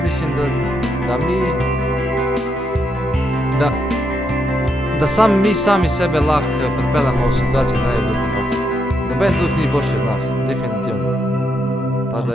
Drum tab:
CC |--------|--------|--------|x-------|
HH |xxxxxxxx|xxxxxxxx|xxxxxxxx|--------|
SD |--o---o-|--o---o-|--o---o-|o-------|
FT |--------|--------|--------|o-------|
BD |o------o|o---o--o|o------o|--------|